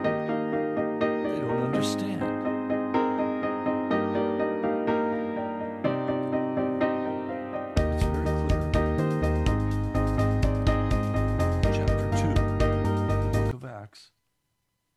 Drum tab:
HH |----------------|----------------|----------------|----------------|
BD |----------------|----------------|----------------|----------------|

HH |x-xxx-xxxxxxxxxx|xxxxxxxxx-xxxxxx|x-xxx-xxxxxxxxxx|
BD |o-o---o-o-----o-|------o-o-o-----|o-o---o-o-------|